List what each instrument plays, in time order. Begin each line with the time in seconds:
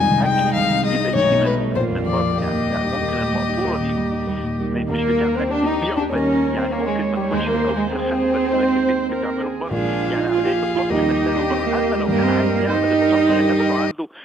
Already playing: grand piano C2, cello G#3, viola D#4, violin G#5
0.10 grand piano C3
0.24 grand piano G#3, violin G5
0.41 grand piano D#4
0.54 grand piano C2, violin F5
0.70 grand piano C3
0.85 grand piano G#3, violin D#5
1.00 grand piano D#4
1.15 grand piano B1, cello A3, viola D#4, violin C#5
1.30 grand piano B2
1.45 grand piano A3, violin B4
1.60 grand piano D#4
1.75 grand piano A#1, cello A#3, viola F4, violin C5
1.90 grand piano F2
2.06 grand piano F3, violin D5
2.22 grand piano F4
2.38 grand piano D#2, cello A#3, viola G4, violin D#5
2.53 grand piano A#2
2.69 grand piano G3
2.85 grand piano D#4
3.01 grand piano D#2, cello A#3
3.17 grand piano A#2
3.32 grand piano G3, cello G#3
3.48 grand piano D#4
3.64 grand piano D#2, cello A#3
3.80 grand piano A#2
3.95 grand piano G3, cello G3
4.12 grand piano D#4
4.27 grand piano D#2, cello G3
4.43 grand piano A#2
4.59 cello D#3, grand piano G3
4.75 grand piano D#4
4.89 grand piano D#2 G3 D#4 A#4, cello A#3, violin A#3, viola A#4
5.35 violin C4, cello C4
5.50 cello D4, violin D4, viola G4
5.66 cello D#4, violin D#4
5.96 violin D4, cello D4
6.11 grand piano D#2 G3 D#4 A#4, violin C#4, cello C#4, viola A#4
6.57 violin C4, cello C4
6.72 cello A#3, violin A#3, viola C#5
6.86 violin G#3, cello G#3
7.16 violin G3, cello G3
7.31 grand piano D#2, violin G#3, cello G#3, viola C5
7.46 cello A#3, violin A#3
7.76 violin G#3, cello G#3
7.91 violin C4, cello C4, viola G#4
8.51 grand piano G#3 D#4 G#4, viola C5
9.11 viola A#4
9.42 viola G#4
9.70 grand piano A#1 G#3 F4 A#4, cello D4, viola F4, violin G#4 F5
10.16 cello D#4
10.30 cello F4, violin G#4 F5
10.45 cello G4
10.75 cello F4
10.89 grand piano D#2 G3 D#4 A#4, cello D#4, viola G4, violin G4 D#5
11.35 cello D4
11.49 cello C4
11.64 cello A#3
11.94 cello G#3
12.08 grand piano G2, cello A#3, violin G4 D#5, viola A#4
12.23 cello C4
12.54 cello A#3
12.68 cello D#4, violin G4 D#5, viola C5
12.99 viola A#4
13.29 grand piano G3 D#4 A#4, viola C5
13.59 viola A#4